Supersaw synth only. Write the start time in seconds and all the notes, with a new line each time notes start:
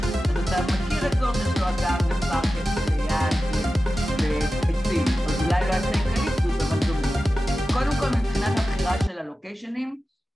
0.03 F4
0.14 E5
0.25 F4
0.36 F4
0.47 E5
0.58 F4
0.69 G5
0.80 F4
0.90 F5
1.02 F4
1.12 G5
1.23 C5
1.34 C5
1.45 C5
1.56 G5
1.67 C5
1.78 C5
1.89 F5
2.00 C5
2.11 C5
2.22 F5
2.33 C5
2.44 G#5
2.55 C5
2.66 G5
2.76 C5
2.88 G5
2.98 C5
3.10 C5
3.20 C5
3.31 G5
3.42 C5
3.53 C5
3.64 F5
3.75 C5
3.86 C5
3.97 F5
4.08 C5
4.19 G#5
4.30 C5
4.41 G5
4.52 C5
4.63 G#5
4.74 C5
4.85 C5
4.96 C5
5.06 G#5
5.17 C5
5.29 C5
5.39 G5
5.50 C5
5.61 C5
5.72 G5
5.83 C5
5.94 A#5
6.05 C5
6.16 C#6
6.27 C5
6.38 G5
6.49 G4
6.60 G4
6.71 G4
6.82 G5
6.93 G4
7.04 G4
7.15 F5
7.26 G4
7.37 G4
7.47 F5
7.58 G4
7.69 G#5
7.80 G4
7.91 G5
8.02 G4
8.13 G5
8.24 G4
8.35 G4
8.46 G4
8.57 G5
8.68 G4
8.79 G4
8.90 F5
9.01 G4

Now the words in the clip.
אז אתה מכיר אזור שיש לו אגם ופארק יפה ליד ועצים, אז אולי לא יצא אקליפטוס אבל דומה. אז קודם כל מבחינת הבחירה של הלוקיישנים,